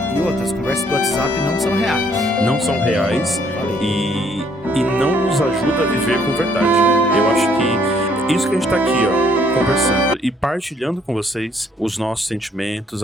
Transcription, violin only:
0.00 0.17 F5 medium
0.15 0.40 E5 medium
0.65 0.87 D5 medium
0.89 1.13 G5 loud
1.13 1.62 E5 medium
1.63 1.89 D5 medium
1.87 2.11 G5 loud
2.12 2.61 F5 medium
2.62 2.89 F5 medium
2.87 3.11 E5 medium
3.12 3.64 D5 medium
3.62 4.39 B4 medium
5.14 5.59 C5 medium
5.63 6.63 D5 medium
6.61 7.12 C5 medium
7.11 7.62 G#4 medium
7.61 8.36 B4 medium
8.62 9.08 C5 medium
9.12 9.62 C5 medium
9.61 10.14 G5 loud

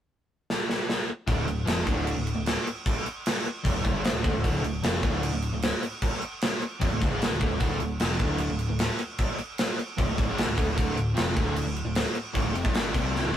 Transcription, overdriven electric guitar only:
1.27 1.44 D2 medium
1.27 1.45 A2 medium
1.27 1.47 D3 loud
1.45 1.62 D2 medium
1.45 1.62 A2 medium
1.66 1.84 F2 medium
1.66 1.85 C3 medium
1.66 1.85 F3 medium
1.84 2.14 D2 medium
1.84 2.14 A2 medium
1.84 2.15 D3 medium
2.15 2.31 D2 medium
2.15 2.32 A2 medium
2.34 2.51 D2 medium
2.34 2.51 A2 medium
3.64 3.73 F2 loud
3.64 3.74 C3 medium
3.74 3.82 D2 medium
3.74 3.82 A2 medium
3.83 3.91 D2 medium
3.83 3.92 A2 loud
3.92 4.12 G#2 medium
3.92 4.13 D#3 medium
3.92 4.13 G#3 medium
4.13 4.24 D2 medium
4.13 4.23 A2 medium
4.23 4.33 D3 medium
4.23 4.33 A3 loud
4.33 4.43 D2 medium
4.33 4.43 A2 medium
4.44 4.63 D2 loud
4.44 4.63 A2 medium
4.44 4.63 D3 loud
4.64 4.80 D2 medium
4.64 4.80 A2 medium
4.83 5.02 F2 loud
4.83 5.02 C3 loud
4.83 5.03 F3 loud
5.02 5.31 D2 medium
5.02 5.32 A2 medium
5.02 5.32 D3 medium
5.33 5.49 D2 medium
5.33 5.49 A2 medium
5.53 5.69 D2 medium
5.53 5.69 A2 medium
6.80 6.90 F2 medium
6.80 6.90 C3 loud
6.91 7.00 D2 medium
6.91 7.00 A2 medium
7.01 7.10 D2 medium
7.01 7.10 A2 medium
7.10 7.29 G#2 medium
7.10 7.29 D#3 medium
7.10 7.30 G#3 loud
7.29 7.40 D2 medium
7.29 7.39 A2 medium
7.39 7.49 D3 medium
7.39 7.50 A3 medium
7.49 7.58 D2 medium
7.49 7.59 A2 medium
7.60 7.79 D2 medium
7.60 7.79 A2 medium
7.60 7.80 D3 loud
7.80 7.96 D2 medium
7.80 7.96 A2 medium
8.00 8.19 F2 medium
8.00 8.19 C3 loud
8.00 8.20 F3 loud
8.19 8.49 D2 medium
8.19 8.49 A2 medium
8.19 8.49 D3 loud
8.50 8.66 D2 medium
8.50 8.66 A2 medium
8.68 8.85 D2 medium
8.68 8.85 A2 medium
9.97 10.07 F2 loud
9.97 10.07 C3 loud
10.07 10.16 D2 medium
10.07 10.17 A2 medium
10.18 10.27 D2 medium
10.18 10.28 A2 medium
10.29 10.47 G#2 medium
10.29 10.48 D#3 medium
10.29 10.48 G#3 medium
10.48 10.58 D2 medium
10.48 10.55 A2 medium
10.56 10.66 D3 medium
10.56 10.67 A3 medium
10.67 10.74 D2 medium
10.67 10.74 A2 medium
10.75 10.94 D2 loud
10.75 10.95 A2 loud
10.75 10.96 D3 loud
10.95 11.12 D2 medium
10.95 11.12 A2 medium
11.15 11.34 F2 loud
11.15 11.35 C3 medium
11.15 11.35 F3 loud
11.34 11.64 D2 medium
11.34 11.64 A2 medium
11.34 11.65 D3 loud
11.65 11.82 D2 medium
11.65 11.82 A2 medium
11.85 12.02 D2 medium
11.85 12.02 A2 medium
12.34 12.42 A2 medium
12.34 12.43 E3 loud
12.43 12.52 D2 loud
12.43 12.53 A2 loud
12.53 12.63 F2 medium
12.53 12.64 C3 loud
12.64 12.73 A2 medium
12.64 12.74 E3 medium
12.73 12.92 G2 medium
12.73 12.93 D3 loud
12.73 12.92 G3 loud
12.93 13.22 C3 medium
12.93 13.22 G3 medium
12.93 13.23 C4 medium
13.23 13.32 D2 medium
13.23 13.32 A2 medium
13.32 13.36 F2 medium
13.32 13.36 C3 medium
13.32 13.36 F3 medium

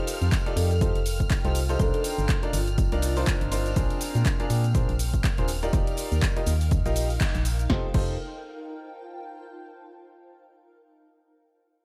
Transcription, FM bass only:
0.22 0.30 F2 loud
0.57 0.92 F2 loud
0.95 1.28 F1 medium
1.45 1.77 C2 medium
1.80 1.92 C2 loud
2.18 2.27 G1 loud
2.53 2.89 G1 loud
2.92 3.25 C2 medium
3.42 3.74 G1 medium
3.76 3.88 A#1 loud
4.15 4.24 A#2 loud
4.50 4.86 A#2 loud
4.89 5.21 A#1 medium
5.38 5.71 D#1 medium
5.73 5.85 D#1 loud
6.12 6.21 D#2 loud
6.47 6.82 D#2 loud
6.86 7.18 A#1 medium
7.35 7.67 A#1 loud
7.94 8.17 F1 loud

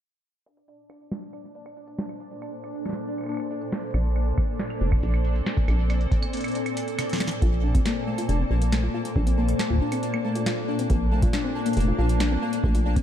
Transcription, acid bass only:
3.94 4.33 A#1 loud
4.81 4.97 F1 medium
5.03 5.42 A#1 medium
5.68 6.07 A#1 loud
7.42 7.81 A#1 loud
8.29 8.45 F1 medium
8.51 8.90 A#1 medium
9.16 9.55 A#1 loud
10.90 11.29 A#1 loud
11.77 11.93 F1 medium
11.99 12.38 A#1 medium
12.64 13.03 A#1 loud

